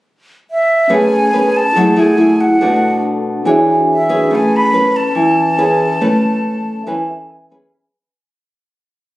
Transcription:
0.51 flute E5
0.88 nylon-string guitar A3 C#4 G#4 B4, tine electric piano C#4 B4
0.93 tine electric piano G#5, flute G#5
1.33 nylon-string guitar C#4 G#4 B4
1.57 flute A5
1.72 nylon-string guitar F#3 A3, tine electric piano E4 G#4 A4
1.76 nylon-string guitar E4 G#4, tine electric piano F#5
1.96 nylon-string guitar A3 E4 G#4, flute G#5
2.17 nylon-string guitar A3 E4 G#4
2.41 flute F#5
2.58 nylon-string guitar B2 A3, tine electric piano D4 A4
2.62 nylon-string guitar D4 F#4, tine electric piano B4 F#5
3.43 nylon-string guitar E3 D4 G#4 C#5, tine electric piano D4 F#4 G#4
3.47 tine electric piano C#5 E5
3.93 flute E5
4.09 nylon-string guitar C#4 G#4 B4
4.27 nylon-string guitar A3, tine electric piano C#4
4.31 tine electric piano B4 B5
4.35 flute G#5
4.56 flute B5
4.73 nylon-string guitar C#4 B4
4.96 flute A5
5.15 nylon-string guitar E3
5.58 nylon-string guitar C#4 G#4 B4
6.01 nylon-string guitar A3 C#4 B4
6.87 nylon-string guitar E3 C#4 B4
7.07 tine electric piano C#4 A4 B4 E5 G#5
7.30 tine electric piano G#5
7.51 nylon-string guitar C#4 G#4 B4, tine electric piano B5

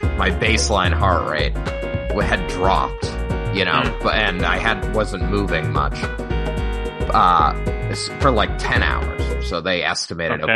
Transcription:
Already playing: alto saxophone G#4
0.02 808-style bass C#2, grand piano D#3 B3 C#4 F4, nylon-string guitar G#4 B4, kick, shaker
0.18 shaker
0.30 alto saxophone F4, nylon-string guitar F4 G#4, cross-stick, shaker
0.46 808-style bass C#2, grand piano D#3 B3 C#4 F4, nylon-string guitar F#4 A#4, shaker
0.58 alto saxophone F4, nylon-string guitar G#4 B4, shaker
0.73 shaker
0.84 808-style bass D#2, grand piano D#3 B3 C#4 F4, shaker
1.01 mid tom, shaker
1.12 grand piano D#3 B3 C#4 F4, shaker
1.27 shaker
1.39 808-style bass G#1, nylon-string guitar G#4 B4, kick, cross-stick, shaker
1.55 grand piano D#3 B3 C#4 F4, shaker
1.66 alto saxophone C#5, kick, cross-stick, clap, shaker
1.82 grand piano D#3 B3 C#4 F4, nylon-string guitar A#4 C#5, shaker
1.94 808-style bass A#1, kick
2.09 nylon-string guitar B4 D#5, cross-stick, shaker
2.21 808-style bass D#1, grand piano D#3 A#3 C#4 F#4, alto saxophone A#4, kick, shaker
2.37 shaker
2.49 nylon-string guitar F4 G#4, shaker
2.64 808-style bass F#1, grand piano D#3 A#3 C#4 F#4, nylon-string guitar F#4 A#4, kick, shaker
2.76 shaker
2.91 shaker
3.03 808-style bass A#1, grand piano D#3 A#3 C#4 F#4, alto saxophone A#4, nylon-string guitar A#4 C#5, kick, cross-stick
3.19 shaker
3.30 grand piano D#3 A#3 C#4 F#4, nylon-string guitar F#4 A#4, kick, shaker
3.45 mid tom, shaker
3.57 cross-stick, shaker
3.73 grand piano D#3 A#3 C#4 F#4, shaker
3.85 808-style bass D#1, nylon-string guitar A#4 C#5, cross-stick, clap, shaker
4.00 grand piano D#3 A#3 C#4 F#4, shaker
4.12 808-style bass D#1, alto saxophone G#4
4.27 cross-stick, shaker
4.39 808-style bass D#1, grand piano D#3 A#3 B3 F#4, nylon-string guitar F#4 B4, kick, shaker
4.55 shaker
4.67 nylon-string guitar F4 G#4, alto saxophone F#4, shaker
4.82 808-style bass F#1, grand piano D#3 A#3 B3 F#4, nylon-string guitar F#4 A#4, shaker
4.94 alto saxophone F#4, nylon-string guitar F#4 B4, shaker
5.09 shaker
5.21 808-style bass G#1, grand piano D#3 A#3 B3 F#4
5.37 shaker
5.48 grand piano D#3 A#3 B3 F#4, shaker
5.64 mid tom, shaker
5.75 808-style bass F#1, nylon-string guitar G#4 B4, kick, cross-stick, shaker
5.91 grand piano D#3 A#3 B3 F#4, shaker
6.03 alto saxophone B4, kick, cross-stick, clap, shaker
6.18 grand piano D#3 A#3 B3 F#4, nylon-string guitar A#4 C#5, shaker
6.30 808-style bass G#1, grand piano D#3 G#3 B3 F#4, alto saxophone A#4, kick
6.46 nylon-string guitar B4 D#5, cross-stick, shaker
6.57 grand piano D#3 G#3 B3 F#4, kick, shaker
6.73 shaker
6.85 nylon-string guitar F#4 A#4, shaker
7.00 808-style bass F#1, grand piano D#3 G#3 B3 F#4, nylon-string guitar G#4 B4, kick, shaker
7.12 shaker
7.27 shaker
7.39 808-style bass G#1, grand piano D#3 G#3 B3 F#4, alto saxophone G#4, nylon-string guitar A#4 C#5, kick, cross-stick
7.55 shaker
7.66 grand piano D#3 G#3 B3 F#4, alto saxophone G#4, nylon-string guitar G#4 B4, kick, shaker
7.82 mid tom, shaker
7.93 cross-stick, shaker
8.09 grand piano D#3 G#3 B3 F#4, shaker
8.21 808-style bass B1, nylon-string guitar G#4 C#5, cross-stick, clap, shaker
8.36 grand piano D#3 G#3 B3 F#4, shaker
8.48 808-style bass F#1, alto saxophone F#4
8.64 cross-stick, shaker
8.75 808-style bass C#2, grand piano D#3 B3 C#4 F4, alto saxophone G#4, nylon-string guitar G#4 B4, kick, shaker
8.91 shaker
9.02 nylon-string guitar F4 G#4, cross-stick, shaker
9.19 808-style bass B1, grand piano D#3 B3 C#4 F4, nylon-string guitar F#4 A#4, shaker
9.30 nylon-string guitar G#4 B4, shaker
9.45 shaker

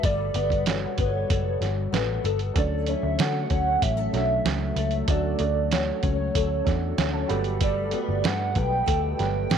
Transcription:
Already playing: ambient pad B2 G3 A4, nylon-string guitar B3 F#4
0.03 picked electric bass G1, nylon-string guitar G3 A4, soft synth lead D5, kick, closed hi-hat
0.34 picked electric bass G1, nylon-string guitar B3, closed hi-hat
0.50 kick, closed hi-hat
0.66 nylon-string guitar F#4, soft synth lead C#5, snare, closed hi-hat
0.98 picked electric bass G1, nylon-string guitar B3, kick, closed hi-hat
1.30 picked electric bass F#1, nylon-string guitar A4, kick, closed hi-hat
1.61 picked electric bass G1, nylon-string guitar F#4, snare, closed hi-hat
1.92 picked electric bass A1, nylon-string guitar B3, snare, closed hi-hat
2.24 picked electric bass G1, nylon-string guitar A4, closed hi-hat
2.39 closed hi-hat
2.54 picked electric bass D2, upright piano F#3 C#4 D4 A4, ambient pad F#3 A3, nylon-string guitar A4, kick, closed hi-hat
2.58 soft synth lead D5
2.86 upright piano F#3 C#4 D4 A4, nylon-string guitar C#4, soft synth lead E5, closed hi-hat
3.03 picked electric bass D2
3.19 picked electric bass D3, nylon-string guitar F#4, soft synth lead F#5, snare, closed hi-hat
3.50 picked electric bass D2, nylon-string guitar C#4, kick, closed hi-hat
3.82 picked electric bass A1, nylon-string guitar G4, soft synth lead E5, kick, closed hi-hat
3.97 nylon-string guitar A4
4.13 picked electric bass B1, upright piano F#3 C#4 D4 A4, nylon-string guitar F#4, snare, closed hi-hat
4.45 picked electric bass C#2, snare, closed hi-hat
4.76 picked electric bass C#2, nylon-string guitar A4, closed hi-hat
4.91 closed hi-hat
5.07 picked electric bass D2, upright piano F#3 C#4 D4 F#4, nylon-string guitar A4, soft synth lead D5, kick, closed hi-hat
5.38 picked electric bass D2, upright piano F#3 A3 D4 A4, closed hi-hat
5.72 nylon-string guitar F#4, soft synth lead C#5, snare, closed hi-hat
6.03 picked electric bass C#2, nylon-string guitar C#4, kick, closed hi-hat
6.35 picked electric bass D2, nylon-string guitar A4, kick, closed hi-hat
6.64 picked electric bass E2, upright piano F#3 C#4 D4 A4, nylon-string guitar F#4, kick, snare, closed hi-hat
6.98 picked electric bass D2, nylon-string guitar C#4, upright piano F#5, snare, closed hi-hat
7.13 upright piano A5
7.28 picked electric bass G1, ambient pad B2 A3, upright piano G3 B3 F#4 A4 B5, nylon-string guitar G3, closed hi-hat
7.44 closed hi-hat
7.61 nylon-string guitar G3 A4, soft synth lead D5, kick, closed hi-hat
7.91 upright piano G3 B3 F#4 A4, nylon-string guitar B3, closed hi-hat
8.08 picked electric bass G1
8.24 picked electric bass G2, soft synth lead F#5, snare, closed hi-hat
8.55 picked electric bass B1, nylon-string guitar B3, soft synth lead G5, kick, closed hi-hat
8.86 picked electric bass D2, nylon-string guitar A4, kick, closed hi-hat
9.18 picked electric bass G1, upright piano F#3 G3 B3 B4, snare, closed hi-hat
9.50 picked electric bass A1, nylon-string guitar B3, snare, closed hi-hat

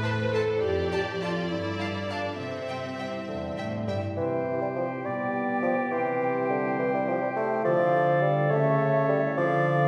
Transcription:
Already playing: cello section A2, harp A2 E4, viola section B4, violin section C5
0.04 harp C4, violin section C5 A5
0.33 harp E4, viola section A4, violin section C5 A5
0.62 harp F2, cello section F2, viola section G4, violin section D5
0.93 violin section D5 A5
1.21 viola section F4, harp F4 A4, violin section D5 A5
1.50 harp G2, cello section G2, viola section E4
1.79 harp B3, violin section F5 A5
2.09 viola section D4, harp F4 A4, violin section F5 A5
2.38 cello section C3, harp C3, viola section C4, violin section E5
2.69 harp G3, violin section E5 G5
2.99 harp E4, violin section E5 G5
3.28 cello section E2, bassoon D3, harp C5
3.57 cello section A2, harp G4, violin section E5 G5
3.87 cello section G2, bassoon G3, violin section E5 G5
4.17 french horn section C3, harp C3, bassoon E3, clarinet G4, oboe C5, flute G5
4.62 bassoon G3
4.76 bassoon F3, harp E4 G4
5.05 harp B2, bassoon G3, french horn section B3, oboe D5
5.33 harp D4
5.62 bassoon F3, harp D4 G4
5.91 harp C3, french horn section C3, bassoon E3, oboe C5
6.20 harp G3
6.49 bassoon D3, harp E4
6.79 bassoon E3
6.94 bassoon G3
7.06 bassoon F3, harp G4
7.23 bassoon G3
7.35 bassoon A3, harp E4
7.63 french horn section D3, harp D3, bassoon F3, clarinet A4, oboe D5, flute F5
7.93 harp D4
8.22 bassoon G3, harp D4
8.51 harp C#3, french horn section C#3, bassoon A3, oboe C#5, flute E5
9.08 bassoon G3, harp E4 A4
9.36 french horn section D3, harp D3, bassoon F3, oboe D5, flute F5
9.65 harp D4

